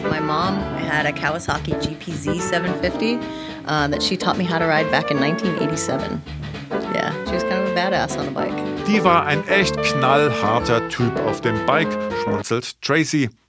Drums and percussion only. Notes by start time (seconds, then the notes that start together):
0.15 brush sweep, kick, snare
0.42 kick, snare, hi-hat pedal
0.59 kick, ride
0.71 brush sweep
0.99 kick, snare, hi-hat pedal
1.16 snare
1.26 brush sweep, kick, snare
1.54 kick, snare, hi-hat pedal
1.71 snare
1.82 brush sweep, kick, snare
1.91 snare
2.00 snare
2.10 kick, snare, hi-hat pedal
2.26 kick
2.37 brush sweep, kick, snare
2.54 snare
2.65 kick, snare, hi-hat pedal
2.82 kick, ride
2.93 brush sweep
3.21 kick, snare, hi-hat pedal
3.48 brush sweep, kick, snare
3.76 kick, snare, hi-hat pedal
4.04 brush sweep, kick, snare
4.32 kick, snare, hi-hat pedal
4.48 snare
4.60 brush sweep, kick, snare
4.76 snare, ride
4.88 hi-hat pedal
5.15 brush sweep, kick, snare
5.43 kick, snare, hi-hat pedal
5.59 snare
5.71 brush sweep, kick, snare
5.98 kick, snare, hi-hat pedal
6.26 brush sweep, kick, snare
6.42 snare
6.53 kick, snare, hi-hat pedal
6.70 snare
6.82 brush sweep, kick, snare
7.10 kick, snare, hi-hat pedal
7.26 kick, ride
7.37 brush sweep
7.65 kick, snare, hi-hat pedal
7.81 snare
7.92 brush sweep, kick, snare
8.09 snare
8.20 kick, snare, hi-hat pedal
8.49 brush sweep, kick, snare
8.64 snare
8.76 kick, snare, hi-hat pedal
9.04 brush sweep, kick, snare
9.31 kick, snare, hi-hat pedal
9.59 brush sweep, kick, snare
9.87 kick, snare, hi-hat pedal
10.04 snare
10.15 brush sweep, kick, snare
10.43 kick, snare, hi-hat pedal
10.59 kick, ride
10.71 brush sweep
10.99 kick, snare, hi-hat pedal
11.15 snare
11.27 brush sweep, kick, snare
11.54 kick, snare, hi-hat pedal
11.71 snare
11.82 brush sweep, kick, snare
12.10 kick, snare, hi-hat pedal
12.38 brush sweep, kick, snare